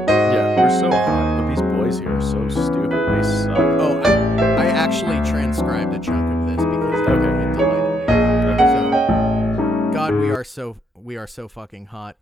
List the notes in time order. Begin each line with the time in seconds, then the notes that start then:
0.07 G#2 F#4 C5 D#5
0.56 F#3 G#3 C4 F#5
0.91 C5 D#5 G#5
1.07 D#2 D#3
1.57 F#3 G#3 C4
2.06 C#2
2.55 E3 B3 C#4
2.91 E4 G#4 B4
3.07 G#1
3.55 E3 B3 C#4 E4 G#4 C#5
4.05 A1 G4 D5
4.38 G4 C5 E5
4.57 G3 A3 C4
5.07 D2
5.58 E3 F#3 C4 D4
6.07 E2
6.58 E3 G#3 D#4
6.81 A#4
6.92 D#4 G#4 B4
7.07 B1 D#3
7.57 E3 G#3 D#4 C#5
7.61 G#4
8.08 A#1 A#2 G#4 D#5
8.58 G#3 A#3 C#4 F#5
8.92 C#5 D#5 G5
9.09 A1
9.58 G3 A3 C#4 D#4
10.08 G#2 G#3